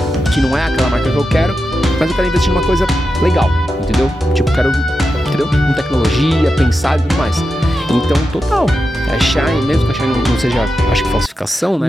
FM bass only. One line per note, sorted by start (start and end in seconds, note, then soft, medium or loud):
0.15 0.23 D2 loud
0.26 0.46 A1 loud
0.53 0.73 A1 loud
0.94 1.07 A1 loud
1.05 1.25 A2 loud
1.31 1.51 A2 loud
1.72 1.81 A1 loud
2.10 2.30 F1 medium
2.36 2.56 E1 loud
2.63 2.83 E1 loud
3.04 3.13 E1 loud
3.16 3.36 E2 loud
3.42 3.62 E2 loud
3.83 3.92 E1 medium
4.21 4.41 D#2 loud
4.47 4.67 D2 loud
4.74 4.93 D2 loud
5.15 5.23 D2 medium
5.26 5.46 D3 medium
5.52 5.72 D3 loud
5.93 6.02 D2 loud
6.31 6.51 E2 loud
6.58 6.78 E2 loud
6.84 7.04 E2 loud
7.25 7.34 E2 medium
7.37 7.57 E3 loud
7.63 7.83 E3 loud
8.04 8.13 E2 loud
8.41 8.62 A#1 medium
8.68 8.88 A1 loud
8.95 9.15 A1 loud
9.35 9.48 A1 loud
9.47 9.67 A2 loud
9.73 9.93 A2 loud
10.14 10.23 A1 medium
10.52 10.72 F1 loud
10.78 10.99 E1 loud
11.05 11.25 E1 loud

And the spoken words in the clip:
que não é aquela marca que eu quero, mas eu quero investir numa coisa legal, entendeu? Tipo, quero, entendeu? Com tecnologia, pensar e tudo mais. Então, total. A Shine, mesmo que a Shine não, não seja, acho que falsificação, né?